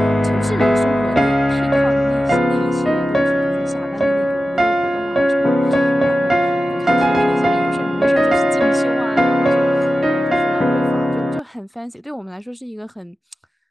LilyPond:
<<
  \new Staff \with { instrumentName = "Grand piano" } { \time 4/4 \key cis \mixolydian \tempo 4 = 105 << { r2. <cis' cis''>4 | <eis' eis''>4 <dis' dis''>8 <cis' cis''>4. <cis' cis''>4 | <eis' eis''>4 <cis' cis''>4 <cis' cis''>8 <cis' cis''>8 <eis' eis''>4 | <eis' eis''>16 <gis' gis''>16 <gis' gis''>8 <eis' eis''>4 <cis' cis''>16 <dis' dis''>16 <eis' eis''>8 <cis' cis''>4 |
<eis' eis''>8 <cis' cis''>4 <dis' dis''>8 <eis' eis''>4. r8 | } \\ { <b gis' e''>8 r8 <b gis' e''>4 <cis' gis' eis''>4. r8 | r1 | r1 | r1 |
r1 | } >> }
  \new Staff \with { instrumentName = "Grand piano" } { \clef bass \time 4/4 \key cis \mixolydian <gis,, gis,>2 <cis, cis>2 | <cis eis b>8 r2. r8 | r4. <cis eis b>8 r2 | <cis eis b>4. r2 r8 |
<cis eis b>4. r4 <cis eis b>8 r4 | }
>>